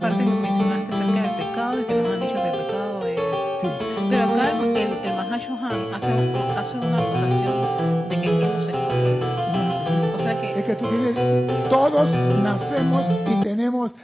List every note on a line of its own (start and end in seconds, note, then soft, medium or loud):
0.00 0.21 D5 medium
0.10 0.25 G3 medium
0.27 0.42 A3 medium
0.43 0.58 G3 medium
0.59 0.80 A3 medium
0.59 0.79 D4 medium
0.92 1.07 G3 medium
0.92 1.12 E4 medium
1.08 1.86 A3 medium
1.24 1.40 F4 medium
1.41 1.61 G4 medium
1.73 1.88 A4 medium
1.89 2.08 A#3 medium
1.89 2.04 D4 medium
2.05 2.24 E4 medium
2.21 3.14 C4 medium
2.37 2.52 F4 medium
2.53 2.68 G4 medium
2.69 2.89 A4 medium
3.01 3.16 A#4 medium
3.17 3.79 C#4 medium
3.17 3.32 A4 medium
3.33 3.52 G4 medium
3.64 3.80 F4 medium
3.80 3.96 A3 medium
3.80 4.00 E4 medium
3.97 4.12 G3 medium
4.13 4.28 A3 medium
4.13 4.32 G4 medium
4.28 4.43 A#3 medium
4.44 4.59 A3 medium
4.44 4.63 F4 medium
4.60 4.75 A#3 medium
4.75 4.91 C4 medium
4.75 4.95 A4 medium
4.91 5.68 D4 medium
5.07 5.68 F4 medium
5.70 5.90 A2 medium
5.70 5.90 E4 medium
6.02 6.22 B2 loud
6.02 6.18 D4 medium
6.18 6.96 E4 medium
6.34 6.50 C3 medium
6.49 6.69 D3 medium
6.82 6.97 E3 medium
6.98 7.13 A2 medium
6.98 7.18 F4 medium
7.14 7.34 B2 medium
7.31 8.23 G4 medium
7.46 7.62 C3 medium
7.63 7.78 D3 loud
7.79 7.98 E3 medium
8.11 8.26 F3 medium
8.26 8.41 E3 loud
8.26 8.88 G#4 medium
8.42 8.62 D3 medium
8.73 8.89 C3 loud
8.90 9.10 B2 medium
8.90 9.05 E4 medium
9.05 9.21 D4 medium
9.21 9.42 D3 loud
9.21 9.37 E4 medium
9.38 9.53 F4 medium
9.54 9.74 C3 medium
9.54 9.69 E4 medium
9.70 9.86 F4 medium
9.86 10.06 E3 medium
9.86 10.02 G4 medium
10.03 10.82 A4 medium
10.19 10.82 C3 medium
10.84 11.04 A2 medium
10.84 11.04 C5 medium
11.16 11.36 B2 medium
11.16 11.36 B4 medium
11.49 11.65 C3 medium
11.49 12.11 A4 medium
11.65 11.85 D3 medium
11.97 12.13 E3 medium
12.13 12.29 B2 medium
12.13 12.75 D5 medium
12.29 12.49 C3 medium
12.61 12.77 D3 medium
12.77 12.93 E3 medium
12.77 12.97 B4 medium
12.93 13.13 F3 medium
13.10 13.29 A4 medium
13.26 13.41 G3 medium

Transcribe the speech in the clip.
parte que mencionaste acerca del pecado y que nos han dicho que el pecado es... Sí, Pero acá el, el, el Mahashohan hace, hace una acotación de que hemos escogido. hemos escogido. O sea que... Es que tú tienes, todos nacemos y tenemos